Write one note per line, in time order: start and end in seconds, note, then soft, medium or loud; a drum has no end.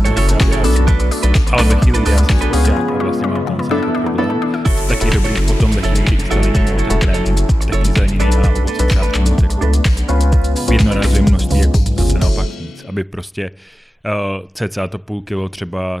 0.00 0.11 A1 loud
0.00 0.61 F#3 medium
0.00 0.61 C#4 medium
0.00 0.61 E4 medium
0.00 0.61 A4 medium
0.04 0.15 E4 medium
0.04 0.15 F#4 medium
0.04 0.16 A4 medium
0.04 0.17 C#5 medium
0.04 closed hi-hat medium
0.04 shaker medium
0.16 0.35 F#1 loud
0.16 0.35 E4 loud
0.16 0.27 E4 medium
0.16 0.28 A4 loud
0.16 0.27 C#5 loud
0.16 open hi-hat medium
0.16 shaker medium
0.28 0.39 A3 medium
0.28 muted clean electric guitar stroke medium
0.28 closed hi-hat medium
0.28 shaker medium
0.40 0.66 F#1 loud
0.40 0.51 F#3 medium
0.40 0.64 C#4 medium
0.40 0.64 E4 medium
0.40 0.63 F#4 medium
0.40 0.64 G#4 loud
0.40 muted clean electric guitar stroke soft
0.40 kick loud
0.40 clap loud
0.40 tambourine medium
0.40 shaker medium
0.52 0.62 A3 medium
0.52 0.63 E4 medium
0.52 0.63 A4 medium
0.52 0.65 C#5 medium
0.52 closed hi-hat medium
0.52 shaker medium
0.64 1.10 B1 loud
0.64 2.51 A3 medium
0.64 1.40 B3 loud
0.64 3.68 B3 medium
0.64 1.40 D4 medium
0.64 0.74 D4 medium
0.64 2.51 D4 loud
0.64 1.40 F#4 medium
0.64 1.40 A4 loud
0.64 open hi-hat medium
0.64 shaker medium
0.76 0.86 A4 medium
0.76 muted clean electric guitar stroke soft
0.76 closed hi-hat medium
0.76 shaker medium
0.87 0.98 A3 loud
0.87 1.09 D4 loud
0.87 1.10 A4 medium
0.87 1.10 B4 loud
0.87 kick loud
0.87 shaker medium
0.99 1.10 B3 medium
0.99 closed hi-hat medium
0.99 shaker soft
1.11 1.21 D4 medium
1.11 muted clean electric guitar stroke soft
1.11 open hi-hat medium
1.11 shaker medium
1.23 1.32 B1 medium
1.23 1.33 D4 medium
1.23 1.34 A4 medium
1.23 1.35 B4 medium
1.23 closed hi-hat medium
1.23 shaker medium
1.35 1.53 A1 medium
1.35 1.45 D4 medium
1.35 muted clean electric guitar stroke soft
1.35 kick loud
1.35 clap loud
1.35 tambourine medium
1.35 shaker medium
1.47 1.57 B3 medium
1.47 muted clean electric guitar stroke medium
1.47 closed hi-hat medium
1.47 shaker medium
1.58 1.77 B1 medium
1.58 1.69 A3 medium
1.58 1.77 D4 medium
1.58 1.70 A4 medium
1.58 1.69 B4 loud
1.58 clap medium
1.58 open hi-hat medium
1.58 shaker medium
1.70 1.80 B3 medium
1.70 muted clean electric guitar stroke soft
1.70 closed hi-hat medium
1.70 shaker medium
1.82 2.00 B1 loud
1.82 1.92 D4 loud
1.82 muted clean electric guitar stroke soft
1.82 kick loud
1.82 shaker medium
1.94 2.04 D4 medium
1.94 2.04 A4 medium
1.94 2.05 A4 medium
1.94 2.06 B4 medium
1.94 closed hi-hat medium
1.94 shaker medium
2.05 2.24 C#2 medium
2.05 2.25 D4 medium
2.05 2.16 D4 medium
2.05 2.18 A4 medium
2.05 2.16 B4 loud
2.05 open hi-hat medium
2.05 shaker medium
2.17 2.28 B3 medium
2.17 muted clean electric guitar stroke soft
2.17 closed hi-hat medium
2.17 shaker medium
2.29 2.48 B1 medium
2.29 2.40 A3 medium
2.29 2.52 B3 medium
2.29 2.53 D4 medium
2.29 2.53 F#4 medium
2.29 2.52 G#4 loud
2.29 muted clean electric guitar stroke soft
2.29 kick loud
2.29 clap loud
2.29 tambourine medium
2.29 shaker medium
2.41 2.51 B3 medium
2.41 2.53 D4 medium
2.41 2.53 A4 medium
2.41 2.53 B4 medium
2.41 closed hi-hat medium
2.41 shaker medium
2.53 2.71 C#2 medium
2.53 3.70 C#3 medium
2.53 3.70 G#3 medium
2.53 3.29 B3 loud
2.53 2.63 C#4 medium
2.53 3.29 C#4 medium
2.53 3.70 F4 medium
2.53 3.29 F4 medium
2.53 3.29 G#4 loud
2.53 muted clean electric guitar stroke soft
2.53 open hi-hat medium
2.53 shaker medium
2.65 2.75 F4 medium
2.65 muted clean electric guitar stroke soft
2.65 closed hi-hat medium
2.65 shaker medium
2.77 2.87 F3 loud
2.88 2.99 B3 medium
3.00 3.10 C#4 medium
3.24 3.34 C#4 medium
3.35 3.46 B3 medium
3.47 3.57 F3 medium
3.59 3.69 B3 medium
3.71 4.65 E3 medium
3.71 4.09 B3 medium
3.71 4.65 B3 medium
3.71 3.81 D4 loud
3.71 4.09 D4 medium
3.71 4.65 D4 medium
3.71 4.09 E4 medium
3.71 4.09 A4 loud
3.71 4.64 A4 medium
3.83 3.93 E4 medium
3.95 4.05 D4 medium
4.06 4.17 A3 medium
4.18 4.28 E3 medium
4.18 4.53 B3 medium
4.18 4.53 D4 medium
4.18 4.53 E4 medium
4.18 4.53 A4 loud
4.30 4.40 A3 medium
4.42 4.52 D4 medium
4.54 4.64 E4 medium
4.65 4.93 F#1 loud
4.65 8.16 F#3 medium
4.65 8.16 C#4 medium
4.65 4.84 E4 medium
4.65 4.91 E4 medium
4.65 8.16 E4 medium
4.65 4.92 F#4 medium
4.65 8.16 A4 medium
4.65 4.92 A4 loud
4.65 4.85 A4 medium
4.65 4.85 C#5 medium
4.65 kick loud
4.65 downlifter medium
4.65 shaker medium
4.77 closed hi-hat soft
4.77 shaker soft
4.89 5.02 E4 medium
4.89 5.01 A4 medium
4.89 5.00 C#5 medium
4.89 shaker medium
5.01 5.10 E1 medium
5.01 5.70 E4 medium
5.01 5.12 E4 medium
5.01 5.70 F#4 medium
5.01 5.71 A4 medium
5.01 5.12 A4 medium
5.01 5.13 C#5 medium
5.01 closed hi-hat medium
5.01 shaker medium
5.13 5.31 F#1 medium
5.13 muted clean electric guitar stroke soft
5.13 kick loud
5.13 clap loud
5.13 shaker medium
5.24 5.35 E4 medium
5.24 5.36 A4 medium
5.24 5.36 C#5 medium
5.24 closed hi-hat soft
5.24 shaker soft
5.36 5.55 F#1 loud
5.36 muted clean electric guitar stroke soft
5.36 clap medium
5.36 shaker medium
5.48 muted clean electric guitar stroke soft
5.48 closed hi-hat medium
5.48 shaker medium
5.60 5.78 A1 medium
5.60 kick loud
5.60 shaker medium
5.72 muted clean electric guitar stroke soft
5.72 closed hi-hat medium
5.72 shaker medium
5.83 6.02 F#1 medium
5.83 6.02 E4 medium
5.83 5.96 A4 medium
5.83 5.94 C#5 medium
5.83 shaker soft
5.95 muted clean electric guitar stroke soft
5.95 closed hi-hat medium
5.95 shaker medium
6.07 6.26 F#1 loud
6.07 muted clean electric guitar stroke soft
6.07 kick loud
6.07 clap loud
6.07 shaker medium
6.19 muted clean electric guitar stroke soft
6.19 closed hi-hat medium
6.19 shaker medium
6.31 6.49 G1 loud
6.31 6.43 E4 medium
6.31 6.48 E4 medium
6.31 6.48 F#4 medium
6.31 6.48 A4 medium
6.31 6.42 A4 medium
6.31 6.41 C#5 loud
6.31 shaker medium
6.42 6.53 E4 soft
6.42 6.54 A4 medium
6.42 6.55 C#5 medium
6.42 closed hi-hat medium
6.42 shaker medium
6.54 6.82 F#1 loud
6.54 6.73 E4 medium
6.54 6.80 E4 medium
6.54 6.81 F#4 medium
6.54 6.81 A4 medium
6.54 6.74 A4 medium
6.54 6.74 C#5 medium
6.54 kick loud
6.54 shaker medium
6.67 closed hi-hat soft
6.67 shaker soft
6.78 6.90 E4 medium
6.78 6.89 A4 medium
6.78 6.88 C#5 medium
6.78 shaker medium
6.90 6.99 E1 medium
6.90 7.59 E4 medium
6.90 7.01 E4 medium
6.90 7.59 F#4 medium
6.90 7.60 A4 medium
6.90 7.01 A4 medium
6.90 7.02 C#5 medium
6.90 closed hi-hat medium
6.90 shaker medium
7.02 7.20 F#1 medium
7.02 kick loud
7.02 clap loud
7.02 shaker medium
7.13 7.24 E4 medium
7.13 7.25 A4 medium
7.13 7.25 C#5 medium
7.13 closed hi-hat soft
7.13 shaker soft
7.25 7.44 F#1 loud
7.25 muted clean electric guitar stroke soft
7.25 shaker medium
7.37 muted clean electric guitar stroke soft
7.37 closed hi-hat medium
7.37 shaker medium
7.49 7.67 A1 medium
7.49 kick loud
7.49 shaker medium
7.61 muted clean electric guitar stroke medium
7.61 closed hi-hat medium
7.61 shaker medium
7.72 7.91 F#1 medium
7.72 7.91 E4 medium
7.72 7.84 A4 loud
7.72 7.83 C#5 loud
7.72 shaker medium
7.84 muted clean electric guitar stroke soft
7.84 closed hi-hat medium
7.84 shaker medium
7.96 8.22 F#1 loud
7.96 muted clean electric guitar stroke soft
7.96 kick loud
7.96 clap loud
7.96 shaker medium
8.08 muted clean electric guitar stroke soft
8.08 closed hi-hat medium
8.08 shaker medium
8.20 8.66 B1 loud
8.20 10.07 A3 medium
8.20 12.18 B3 medium
8.20 8.32 D4 medium
8.20 8.67 D4 medium
8.20 10.07 D4 medium
8.20 8.67 A4 medium
8.20 8.31 A4 medium
8.20 8.67 B4 loud
8.20 8.30 B4 loud
8.20 shaker medium
8.31 8.42 D4 soft
8.31 8.43 A4 medium
8.31 8.44 B4 medium
8.31 closed hi-hat medium
8.31 shaker medium
8.43 8.62 D4 medium
8.43 8.63 A4 medium
8.43 8.63 B4 medium
8.43 kick loud
8.43 shaker medium
8.55 closed hi-hat soft
8.55 shaker soft
8.67 8.80 D4 medium
8.67 8.79 A4 medium
8.67 8.78 B4 medium
8.67 shaker medium
8.79 8.88 B1 medium
8.79 9.48 D4 medium
8.79 8.90 D4 medium
8.79 9.48 A4 medium
8.79 8.90 A4 medium
8.79 8.91 B4 medium
8.79 9.49 B4 medium
8.79 closed hi-hat medium
8.79 shaker medium
8.91 9.09 A1 medium
8.91 muted clean electric guitar stroke soft
8.91 kick loud
8.91 clap loud
8.91 tambourine medium
8.91 shaker medium
9.02 9.13 D4 medium
9.02 9.14 A4 medium
9.02 9.14 B4 medium
9.02 closed hi-hat medium
9.02 shaker soft
9.14 9.33 B1 medium
9.14 muted clean electric guitar stroke soft
9.14 clap medium
9.14 shaker medium
9.26 muted clean electric guitar stroke soft
9.26 closed hi-hat medium
9.26 shaker medium
9.38 9.56 B1 loud
9.38 kick loud
9.38 shaker medium
9.50 muted clean electric guitar stroke soft
9.50 closed hi-hat medium
9.50 shaker medium
9.61 9.80 C#2 medium
9.61 9.80 D4 medium
9.61 9.73 A4 loud
9.61 9.72 B4 medium
9.61 shaker medium
9.73 muted clean electric guitar stroke soft
9.73 closed hi-hat medium
9.73 shaker medium
9.85 10.03 B1 loud
9.85 muted clean electric guitar stroke soft
9.85 kick loud
9.85 clap loud
9.85 tambourine medium
9.85 shaker medium
9.97 muted clean electric guitar stroke soft
9.97 closed hi-hat medium
9.97 shaker medium
10.08 10.54 C#2 medium
10.08 12.20 C#3 medium
10.08 12.19 G#3 medium
10.08 10.21 C#4 medium
10.08 10.56 C#4 medium
10.08 10.56 F4 medium
10.08 12.19 F4 medium
10.08 10.20 F4 loud
10.08 10.56 B4 loud
10.08 10.19 B4 loud
10.08 shaker medium
10.20 10.31 C#4 medium
10.20 10.32 F4 medium
10.20 10.33 B4 medium
10.20 closed hi-hat medium
10.20 shaker medium
10.32 10.51 C#4 medium
10.32 10.52 F4 medium
10.32 10.52 B4 medium
10.32 kick loud
10.32 shaker medium
10.44 closed hi-hat soft
10.44 shaker soft
10.56 10.68 C#4 medium
10.56 10.67 F4 medium
10.56 10.66 B4 medium
10.56 open hi-hat medium
10.56 shaker medium
10.68 10.77 B1 medium
10.68 11.37 C#4 medium
10.68 10.78 C#4 medium
10.68 11.37 F4 medium
10.68 10.79 F4 medium
10.68 10.80 B4 medium
10.68 11.37 B4 medium
10.68 closed hi-hat medium
10.68 shaker medium
10.80 10.98 G#1 medium
10.80 muted clean electric guitar stroke medium
10.80 kick loud
10.80 clap loud
10.80 tambourine medium
10.80 shaker medium
10.91 11.02 C#4 medium
10.91 11.03 F4 medium
10.91 11.03 B4 medium
10.91 closed hi-hat medium
10.91 shaker medium
11.03 11.22 B1 medium
11.03 clap medium
11.03 open hi-hat medium
11.03 shaker medium
11.15 muted clean electric guitar stroke soft
11.15 closed hi-hat medium
11.15 shaker medium
11.27 11.45 B1 loud
11.27 kick loud
11.27 high tom medium
11.27 shaker medium
11.39 muted clean electric guitar stroke medium
11.39 closed hi-hat medium
11.39 high tom medium
11.39 shaker medium
11.50 11.69 C#2 loud
11.50 11.69 C#4 medium
11.50 11.63 F4 medium
11.50 11.61 B4 medium
11.50 open hi-hat medium
11.50 mid tom medium
11.50 shaker medium
11.63 muted clean electric guitar stroke medium
11.63 closed hi-hat medium
11.63 shaker medium
11.74 11.92 B1 loud
11.74 muted clean electric guitar stroke soft
11.74 kick loud
11.74 mid tom loud
11.74 tambourine medium
11.74 shaker medium
11.86 muted clean electric guitar stroke medium
11.86 closed hi-hat medium
11.86 mid tom medium
11.86 shaker medium
11.98 12.16 G1 loud
11.98 12.15 C#4 medium
11.98 12.15 F4 medium
11.98 12.15 G#4 loud
11.98 floor tom loud
11.98 open hi-hat medium
11.98 shaker medium
12.10 muted clean electric guitar stroke soft
12.10 closed hi-hat medium
12.10 floor tom loud
12.10 shaker medium
12.21 12.44 F#1 loud
12.21 12.44 F#3 medium
12.21 12.44 C#4 medium
12.21 12.36 E4 medium
12.21 12.44 E4 medium
12.21 12.44 F#4 medium
12.21 12.44 A4 medium
12.21 12.36 A4 medium
12.21 12.36 C#5 medium
12.21 kick loud
12.21 crash medium
12.21 tambourine medium